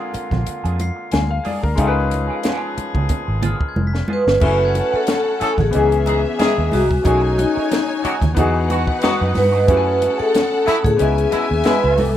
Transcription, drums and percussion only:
0.14 closed hi-hat, muted conga
0.31 kick, snare, low conga
0.47 closed hi-hat
0.65 closed hi-hat
0.80 closed hi-hat, muted conga
1.12 snare, closed hi-hat, high conga
1.45 open hi-hat, high conga
1.63 kick
1.78 kick, closed hi-hat, muted conga
2.11 closed hi-hat, muted conga
2.43 snare, closed hi-hat, high conga
2.78 closed hi-hat, muted conga
2.95 kick, low conga
3.09 kick, closed hi-hat, low conga
3.42 closed hi-hat, muted conga, low conga
3.61 kick
3.76 high conga
3.95 snare
4.08 high conga
4.28 snare
4.40 kick, crash, muted conga
4.75 closed hi-hat, muted conga
5.07 snare, closed hi-hat, high conga
5.41 closed hi-hat, muted conga
5.58 kick, snare, low conga
5.73 closed hi-hat
5.92 closed hi-hat
6.06 closed hi-hat, muted conga
6.39 snare, closed hi-hat, high conga
6.72 snare, open hi-hat, high conga
6.91 kick
7.05 kick, closed hi-hat, muted conga
7.39 closed hi-hat, muted conga
7.72 snare, closed hi-hat, high conga
8.05 closed hi-hat, muted conga
8.22 kick, snare, closed hi-hat, low conga
8.37 kick, closed hi-hat, low conga
8.70 closed hi-hat, muted conga
8.87 kick
9.02 snare, closed hi-hat, high conga
9.35 snare, open hi-hat, high conga
9.68 kick, closed hi-hat, muted conga
10.02 closed hi-hat, muted conga
10.34 snare, closed hi-hat, high conga
10.67 closed hi-hat, muted conga
10.84 kick, closed hi-hat, low conga
10.99 closed hi-hat
11.18 closed hi-hat
11.32 closed hi-hat, muted conga
11.64 snare, closed hi-hat, high conga
11.98 snare, open hi-hat, high conga

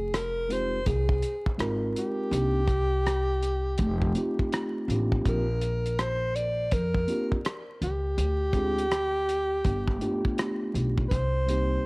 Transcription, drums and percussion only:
0.14 cross-stick, closed hi-hat
0.51 closed hi-hat
0.86 kick, closed hi-hat
1.09 kick
1.22 closed hi-hat
1.46 kick
1.59 cross-stick, closed hi-hat
1.96 closed hi-hat
2.33 closed hi-hat
2.68 kick, closed hi-hat
3.07 cross-stick, closed hi-hat
3.43 closed hi-hat
3.78 kick, closed hi-hat
4.02 kick
4.15 closed hi-hat
4.39 kick
4.52 cross-stick, closed hi-hat
4.90 closed hi-hat
5.12 kick
5.25 kick, closed hi-hat
5.61 closed hi-hat
5.86 closed hi-hat
5.99 cross-stick, closed hi-hat
6.36 closed hi-hat
6.71 kick, closed hi-hat
6.94 kick
7.08 closed hi-hat
7.32 kick
7.45 cross-stick, closed hi-hat
7.82 closed hi-hat
8.18 closed hi-hat
8.53 kick, closed hi-hat
8.78 closed hi-hat
8.91 cross-stick, closed hi-hat
9.29 closed hi-hat
9.65 kick, closed hi-hat
9.88 kick, cross-stick
10.01 closed hi-hat
10.25 kick
10.38 cross-stick, closed hi-hat
10.75 closed hi-hat
10.98 kick
11.11 kick, closed hi-hat
11.48 closed hi-hat

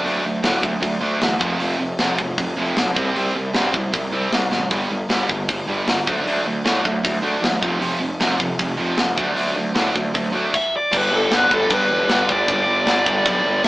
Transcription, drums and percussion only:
0.06 open hi-hat
0.44 snare, open hi-hat
0.63 kick
0.83 kick, open hi-hat
1.22 snare, open hi-hat
1.41 kick
1.60 open hi-hat
1.99 snare, open hi-hat
2.19 kick
2.38 kick, open hi-hat
2.77 snare, open hi-hat
2.96 kick
3.16 open hi-hat
3.54 snare, open hi-hat
3.74 kick
3.93 kick, open hi-hat
4.32 snare, open hi-hat
4.52 snare
4.70 kick, open hi-hat
5.10 snare, open hi-hat
5.29 kick
5.49 kick, open hi-hat
5.88 snare, open hi-hat
6.07 kick
6.27 open hi-hat
6.66 snare, open hi-hat
6.85 kick
7.05 kick, open hi-hat
7.44 snare, open hi-hat
7.63 kick
7.82 open hi-hat
8.21 snare, open hi-hat
8.40 kick
8.59 kick, open hi-hat
8.98 snare, open hi-hat
9.18 kick
9.37 open hi-hat
9.76 snare, open hi-hat
9.96 kick
10.14 kick, open hi-hat
10.54 kick, crash
10.93 kick, crash
11.32 snare, crash
11.51 kick
11.70 kick, crash
12.09 snare, crash
12.29 kick
12.48 kick, crash
12.87 snare, crash
13.06 kick
13.26 kick, crash
13.64 snare, crash

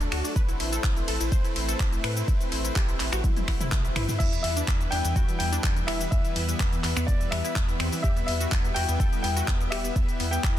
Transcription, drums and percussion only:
0.01 closed hi-hat, cabasa
0.12 finger snap, open hi-hat, ride
0.25 open hi-hat, cabasa
0.36 kick, closed hi-hat, cabasa
0.49 closed hi-hat, cabasa
0.60 open hi-hat, ride
0.73 closed hi-hat, cabasa
0.84 kick, clap, closed hi-hat, cabasa
0.97 closed hi-hat, cabasa
1.08 open hi-hat, ride
1.21 closed hi-hat, cabasa
1.32 kick, closed hi-hat, cabasa
1.45 closed hi-hat, cabasa
1.56 open hi-hat, ride
1.69 closed hi-hat, cabasa
1.80 kick, clap, closed hi-hat, cabasa
1.93 closed hi-hat, cabasa
2.04 finger snap, open hi-hat, ride
2.17 closed hi-hat, cabasa
2.28 kick, closed hi-hat, cabasa
2.41 closed hi-hat, cabasa
2.52 open hi-hat, ride
2.65 closed hi-hat, cabasa
2.76 kick, clap, closed hi-hat, cabasa
2.89 closed hi-hat, cabasa
3.00 clap, open hi-hat, ride
3.13 finger snap, closed hi-hat, cabasa
3.24 kick, closed hi-hat, high tom, cabasa
3.37 closed hi-hat, high tom, cabasa
3.48 finger snap, kick, open hi-hat, ride
3.61 closed hi-hat, mid tom, cabasa
3.72 kick, clap, closed hi-hat, mid tom, cabasa
3.85 closed hi-hat, cabasa
3.96 finger snap, mid tom, open hi-hat, ride
4.09 mid tom, open hi-hat, cabasa
4.20 kick, closed hi-hat, crash, cabasa
4.33 closed hi-hat, cabasa
4.44 open hi-hat, ride
4.57 closed hi-hat, cabasa
4.68 kick, clap, closed hi-hat, cabasa
4.81 closed hi-hat, cabasa
4.92 open hi-hat, ride
5.05 closed hi-hat, cabasa
5.16 kick, closed hi-hat, cabasa
5.29 closed hi-hat, cabasa
5.40 open hi-hat, ride
5.53 closed hi-hat, cabasa
5.64 kick, clap, closed hi-hat, cabasa
5.76 closed hi-hat, cabasa
5.88 finger snap, open hi-hat, ride
6.01 closed hi-hat, cabasa
6.12 kick, closed hi-hat, cabasa
6.25 closed hi-hat, cabasa
6.36 open hi-hat, ride
6.49 closed hi-hat, cabasa
6.60 kick, clap, closed hi-hat, cabasa
6.73 closed hi-hat, cabasa
6.84 clap, open hi-hat, ride
6.97 finger snap, cabasa
7.08 kick, closed hi-hat, cabasa
7.21 closed hi-hat, cabasa
7.32 finger snap, open hi-hat, ride
7.45 closed hi-hat, cabasa
7.56 kick, clap, closed hi-hat, cabasa
7.69 closed hi-hat, cabasa
7.80 finger snap, open hi-hat, ride
7.92 open hi-hat, cabasa
8.04 kick, closed hi-hat, cabasa
8.17 closed hi-hat, cabasa
8.28 open hi-hat, ride
8.41 closed hi-hat, cabasa
8.52 kick, clap, closed hi-hat, cabasa
8.65 closed hi-hat, cabasa
8.76 open hi-hat, ride
8.89 closed hi-hat, cabasa
9.00 kick, closed hi-hat, cabasa
9.13 closed hi-hat, cabasa
9.24 open hi-hat, ride
9.37 closed hi-hat, cabasa
9.48 kick, clap, closed hi-hat, cabasa
9.61 closed hi-hat, cabasa
9.72 finger snap, open hi-hat, ride
9.84 closed hi-hat, cabasa
9.96 kick, closed hi-hat, cabasa
10.09 closed hi-hat, cabasa
10.20 open hi-hat, ride
10.33 closed hi-hat, cabasa
10.44 kick, clap, closed hi-hat, cabasa

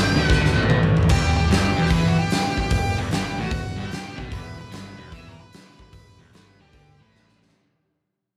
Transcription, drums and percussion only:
0.30 kick, snare
0.45 snare
0.56 high tom
0.63 high tom
0.70 mid tom
0.83 mid tom
0.97 floor tom
1.03 floor tom
1.09 kick, open hi-hat, crash
1.51 snare, open hi-hat
1.86 snare
1.90 kick, open hi-hat
2.30 snare, open hi-hat
2.57 kick
2.70 kick, open hi-hat
3.11 snare, open hi-hat
3.51 kick, open hi-hat
3.91 snare, open hi-hat
4.18 kick
4.32 kick, open hi-hat
4.72 snare, open hi-hat
5.12 kick, open hi-hat
5.53 snare, open hi-hat
5.79 kick
5.93 kick, open hi-hat
6.33 snare, open hi-hat
6.73 kick, open hi-hat
7.15 snare
7.29 snare
7.42 snare
7.49 snare

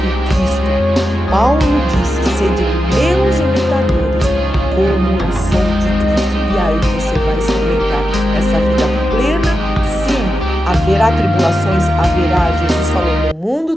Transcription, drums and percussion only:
0.31 kick, closed hi-hat
0.96 snare, closed hi-hat, tambourine
1.60 kick, closed hi-hat
1.94 kick
2.25 snare, closed hi-hat, tambourine
2.91 closed hi-hat
3.56 snare, closed hi-hat, tambourine
3.89 kick
4.21 kick, closed hi-hat
4.54 kick
4.87 high tom
5.20 mid tom
5.36 floor tom
5.52 kick, splash
6.17 snare, closed hi-hat, tambourine
6.82 kick, closed hi-hat
7.15 kick
7.48 snare, closed hi-hat, tambourine
8.13 closed hi-hat
8.78 snare, closed hi-hat, tambourine
9.43 kick, closed hi-hat
9.76 kick
10.08 snare, closed hi-hat, tambourine
10.74 kick, closed hi-hat
11.39 snare, closed hi-hat, tambourine
12.04 kick, closed hi-hat
12.37 kick
12.69 snare, closed hi-hat, tambourine

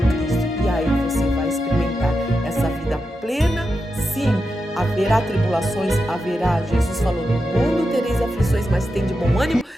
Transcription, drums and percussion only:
0.02 taiko
1.29 taiko
3.40 taiko, triangle
6.72 taiko
8.40 taiko
9.25 taiko low-mid
9.54 taiko high

